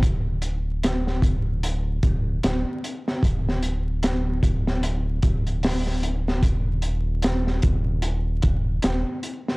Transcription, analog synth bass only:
X:1
M:4/4
L:1/8
Q:"Swing 16ths" 1/4=75
K:Eblyd
V:1 name="Analog synth bass" clef=bass
D,,,3 D,,,2 D,,, D,,, z | D,,,3 D,,,2 D,,,3 | E,,,3 E,,,2 E,,, E,,, z |]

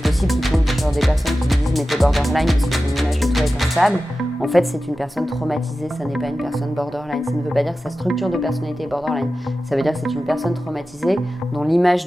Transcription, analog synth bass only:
X:1
M:4/4
L:1/16
Q:"Swing 16ths" 1/4=123
K:Dmix
V:1 name="Analog synth bass" clef=bass
C,,2 z G,,,2 z C,, z C,, z C,,2 z C,, z2 | D,,2 z A,,,2 z D,, z D,,2 A,,,2 z D,, z2 | z16 | z16 |
z16 | z16 |]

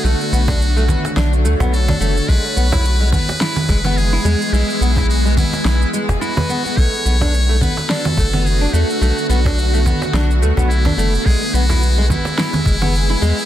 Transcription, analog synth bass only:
X:1
M:4/4
L:1/16
Q:"Swing 16ths" 1/4=107
K:Bdor
V:1 name="Analog synth bass" clef=bass
B,,, z B,,,4 z2 B,,,2 D,, B,,,2 z F,,, z | B,,, z B,,,4 z4 F,,,3 z E,, z | B,,, z B,,,4 z2 B,,, z2 F,,, z4 | B,,, z B,,,4 z4 F,,,3 z E,, z |
B,,, z B,,,4 z2 B,,,2 D,, B,,,2 z F,,, z | B,,, z B,,,4 z4 F,,,3 z E,, z |]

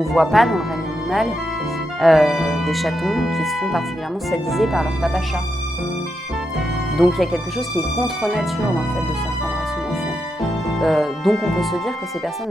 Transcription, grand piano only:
X:1
M:4/4
L:1/8
Q:1/4=116
K:Am
V:1 name="Grand piano" clef=bass
[D,,D,F,CDA] [A,,,A,,F,CDA]4- [A,,,A,,F,CDA] [D,,D,F,CDA] z | [E,,E,A,CA] [E,,E,A,CA]3 [E,,E,^G,B,^G] z [B,,,B,,E,G,B,G] z | [F,,D,F,A,CF] [C,,C,D,F,A,C]4- [C,,C,D,F,A,C] [F,,D,F,A,CF] z | [D,,D,A,C^F] [A,,,A,,D,A,CF]4- [A,,,A,,D,A,CF] [D,,D,A,CF] z |
[E,,D,E,^G,B,E] [B,,,B,,D,G,B,E]4- [B,,,B,,D,G,B,E] [E,,D,E,G,B,E] z | [E,G,A,] [E,G,A,] z2 [E,G,A,] z3 |]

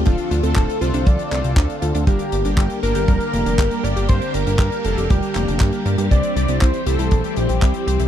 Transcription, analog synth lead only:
X:1
M:4/4
L:1/16
Q:1/4=119
K:Gdor
V:1 name="Analog synth lead"
F3 A3 c2 d6 z2 | G6 B8 d2 | c2 B2 B2 A2 G6 z2 | d4 c2 A4 G6 |]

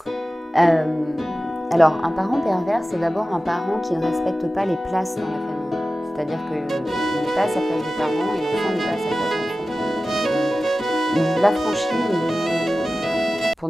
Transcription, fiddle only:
X:1
M:9/8
L:1/8
Q:3/8=107
K:Bmix
V:1 name="Fiddle"
z8 z | z8 z | z8 z | z8 c |
B2 B A2 B A B A | G G A B G A B2 d | c2 c B2 c B d c | B B d e c d e2 e |]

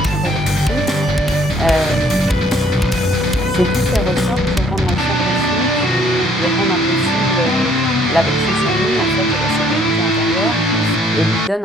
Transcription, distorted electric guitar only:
X:1
M:4/4
L:1/16
Q:1/4=146
K:Bphr
V:1 name="Distorted electric guitar" clef=bass
[G,,D,]2 [G,,D,] [G,,D,] [G,,D,] [G,,D,] [G,,D,] [G,,D,] [G,,D,]2 [G,,D,] [G,,D,] [G,,D,]2 [G,,D,] [G,,D,] | [B,,,F,,B,,]2 [B,,,F,,] [B,,,F,,] [B,,,F,,] [B,,,F,,] [B,,,F,,] [B,,,F,,] [B,,,F,,]2 [B,,,F,,] [B,,,F,,] [B,,,F,,]2 [B,,,F,,] [B,,,F,,] | [B,,,F,,]2 [B,,,F,,] [B,,,F,,] [B,,,F,,] [B,,,F,,] [B,,,F,,] [B,,,F,,] [B,,,F,,]2 [B,,,F,,] [B,,,F,,] [B,,,F,,]2 [B,,,F,,] [B,,,F,,] | [B,,,F,,B,,]2 [B,,,F,,B,,]2 [B,,,F,,B,,]2 [B,,,F,,B,,]2 [B,,,F,,B,,]2 [B,,,F,,B,,]2 [B,,,F,,B,,]2 [B,,,F,,B,,]2 |
[C,,G,,C,]2 [C,,G,,C,]2 [C,,G,,C,]2 [C,,G,,C,]2 [C,,G,,C,]2 [C,,G,,C,]2 [C,,G,,C,]2 [C,,G,,C,]2 | [D,,A,,D,]2 [D,,A,,D,]2 [D,,A,,D,]2 [D,,A,,D,]2 [D,,A,,D,]2 [D,,A,,D,]2 [D,,A,,D,]2 [D,,A,,D,]2 | [A,,E,A,]2 [A,,E,A,]2 [A,,E,A,]2 [A,,E,A,]2 [A,,E,A,]2 [A,,E,A,]2 [A,,E,A,]2 [A,,E,A,]2 |]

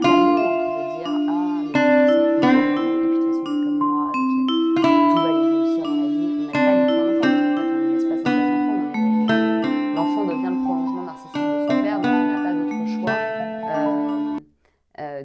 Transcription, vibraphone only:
X:1
M:7/8
L:1/8
Q:1/4=88
K:C
V:1 name="Vibraphone"
D e2 D2 C E | D E2 D2 C E | D E2 D2 C E | D E2 D2 A, E |
D D C2 z D D | D D A,2 z D D |]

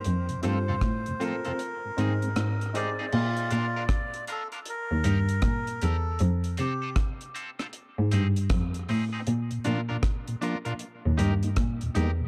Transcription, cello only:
X:1
M:4/4
L:1/16
Q:"Swing 16ths" 1/4=78
K:Bb
V:1 name="Cello" clef=bass
F,,2 G,,2 A,,3 z3 _A,,2 A,,3 z | B,,2 B,,4 z3 E,, G,,2 B,,2 =E,,2 | F,,2 C,4 z3 _A,, G,,2 F,,2 =A,, z | B,,2 B,,4 z3 E,, G,,2 B,,2 =E,,2 |]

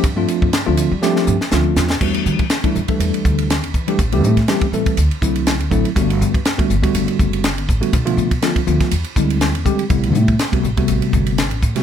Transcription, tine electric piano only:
X:1
M:4/4
L:1/16
Q:"Swing 16ths" 1/4=122
K:Gmix
V:1 name="Tine electric piano"
z [F,A,CDF]3 z [F,A,CDF]2 z [F,A,CDG]3 z [F,A,CDF]3 z | [K:Em] [E,G,A,DF]3 z2 [E,G,A,DE] z [E,G,A,DA]4- [E,G,A,DA] z3 [E,G,A,DG] | z [E,G,A,CG]2 z [E,G,A,CG] z [E,G,A,CA]2 z2 [D,F,A,CE]3 z [D,F,A,CE] z | [D,G,A,B,F]3 z2 [D,G,A,B,F] z [D,G,A,B,F]4- [D,G,A,B,F] z3 [D,G,A,B,F] |
z [D,=F,A,B,=F]2 z [D,F,A,B,F] z [D,F,A,B,F]2 z2 [D,G,^G,^B,E]3 z [D,=G,^G,B,=G] z | [C,G,A,B,E]3 z2 [C,G,A,B,F] z [C,G,A,B,F]4- [C,G,A,B,F] z3 [C,G,A,B,F] |]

